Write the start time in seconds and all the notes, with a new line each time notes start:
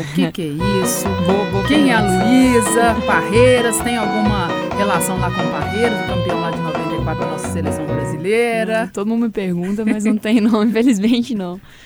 0.60 B1 B4, davul low
0.82 D#3 F#3 B3 D#4 D#5, davul high
0.95 C5, davul high
1.05 F#2 B4, davul high
1.18 C5, davul high
1.28 D#3 F#3 B3 D#4 B4, davul high
1.41 davul high
1.51 B1 B4, davul low
1.65 D#5
1.73 D#3 F#3 B3 D#4, davul high
1.88 E5, davul high
1.97 B1 F#5, davul high
2.11 davul high
2.19 D#3 F#3 B3 D#4, davul high
2.33 davul high
2.42 A1 B4, davul low
2.64 E3 A3 C4 E4 D#5, davul high
2.77 C5, davul high
2.87 E2 B4, davul high
3.00 C5, davul high
3.09 E3 A3 C4 E4 B4, davul high
3.25 davul high
3.33 A1 B4, davul low
3.46 D#5
3.56 E3 A3 C4 E4, davul high
3.68 E5, davul high
3.79 E2 F#5, davul high
3.93 davul high
4.01 E3 A3 C4 E4, davul high
4.16 davul high
4.25 B1 B4, davul low
4.47 D#3 F#3 B3 D#4 D#5, davul high
4.61 C5, davul high
4.71 F#2 B4, davul high
4.84 C5, davul high
4.93 D#3 F#3 B3 D#4 B4, davul high
5.06 davul high
5.17 B1 B4, davul low
5.31 D#5
5.39 D#3 F#3 B3 D#4, davul high
5.52 E5, davul high
5.61 F#2 F#5, davul high
5.75 davul high
5.83 D#3 F#3 B3 D#4, davul high
5.97 davul high
6.07 A1 C5, davul low
6.29 E3 A3 C4 E4 E5, davul high
6.42 C5, davul high
6.52 E2 B4, davul high
6.65 C5, davul high
6.73 E3 A3 C4 E4 E5, davul high
6.88 C5, davul high
6.97 B1 B4, davul low
7.12 davul high
7.18 D#3 F#3 B3 D#4, davul high
7.34 davul high
7.43 F#2, davul high
7.64 D#3 F#3 B3 D#4, davul high
7.88 B1 D#3 F#3 B3 D#4, davul low